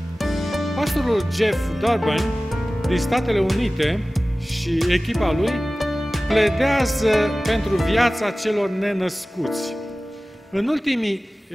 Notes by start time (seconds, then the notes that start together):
Already playing: E2 A#3 D4 E4
0.21 F2 G3 A3 D4 E4 D5, kick, closed hi-hat, crash
0.53 F2 D4 D5, closed hi-hat
0.87 F2, kick, snare, clap, closed hi-hat
1.20 F2, closed hi-hat, floor tom
1.52 F2 C4 C5, kick, closed hi-hat
1.86 F2, closed hi-hat
2.02 A3 A4
2.18 D2, kick, snare, clap, closed hi-hat
2.51 A1 A#3 A#4, closed hi-hat, floor tom
2.68 floor tom
2.84 A#1 A#3 C4 D4, kick, closed hi-hat
3.17 A#1, closed hi-hat
3.50 A#1, kick, snare, clap, closed hi-hat
3.82 A#1, closed hi-hat, floor tom
4.15 A#1, kick, closed hi-hat
4.49 A#1, closed hi-hat
4.81 A1, kick, snare, clap, closed hi-hat
5.14 D2 F3 D4 E4, kick, closed hi-hat, floor tom
5.31 floor tom
5.47 D4 D5, closed hi-hat
5.80 D2 D4 D5, closed hi-hat
6.14 D2, kick, snare, clap, closed hi-hat
6.30 E4 E5
6.47 D2, closed hi-hat, floor tom
6.80 D2 C4 C5, kick, closed hi-hat
7.13 D2 D4 D5, closed hi-hat
7.45 D2, kick, snare, clap, closed hi-hat
7.79 E2 A#3 D4 E4 E5, kick, closed hi-hat, floor tom
7.96 floor tom
9.44 A#3 D4 E4